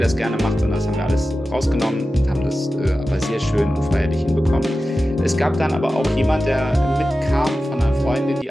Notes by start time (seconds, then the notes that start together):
Already playing: F2 D#3 G3 G#3 A#3 C#4 F4 G4 C5
0.03 kick, closed hi-hat
0.24 C4 F4, snare, closed hi-hat
0.38 G#1 C3 G#3 C4 D#4 F#4 A4 C5, snare, closed hi-hat
0.58 kick, closed hi-hat
0.74 D#4 G#4, open hi-hat
0.93 D#4 A4, closed hi-hat
1.08 C#2 C#3 F3 C#4 D#4 F4 C5, kick, closed hi-hat
1.31 closed hi-hat
1.46 closed hi-hat
1.63 C#3 C#4 D#4 F4, kick, closed hi-hat
1.67 A#4
1.80 snare, closed hi-hat
2.00 closed hi-hat
2.14 C2, kick, closed hi-hat
2.35 C#3 C#4 D#4 F4 D#5, closed hi-hat
2.51 closed hi-hat
2.72 closed hi-hat
2.85 muted fingered electric bass stroke, kick, closed hi-hat
3.07 C2, snare, closed hi-hat
3.22 F5 C#6, snare, closed hi-hat
3.41 G#1 D#5 C6, closed hi-hat
3.57 D2 C5 G#5, closed hi-hat
3.76 G#4 F5, closed hi-hat
3.91 D#2 D#3 G3 A#3 C#4 F4 G4 C5, kick, closed hi-hat
4.13 closed hi-hat
4.27 D#2, closed hi-hat
4.46 D#3 A#3 C#4 F4 G4 C5, kick, closed hi-hat
4.62 snare, closed hi-hat
4.82 closed hi-hat
4.97 muted fingered electric bass stroke, kick, closed hi-hat
5.17 F2 D#3 A#3 C#4 F4 G4 C5, closed hi-hat
5.34 closed hi-hat
5.54 closed hi-hat
5.69 closed hi-hat
5.89 snare, closed hi-hat
5.98 D4
6.03 G#1 C3 G#3 D#4 F#4 A4 C5, snare, closed hi-hat
6.23 kick, closed hi-hat
6.40 closed hi-hat
6.58 closed hi-hat
6.73 C#2 C#3 F3 C#4 D#4 F4 C5, kick, closed hi-hat
6.96 closed hi-hat
7.11 D#4, closed hi-hat
7.28 C#3 C#4 D#4 F4 G4, kick, closed hi-hat
7.45 C#4, snare, closed hi-hat
7.65 closed hi-hat
7.79 C2, kick, closed hi-hat
7.99 C#3 C#4 D#4 F4 C5, closed hi-hat
8.16 closed hi-hat
8.36 closed hi-hat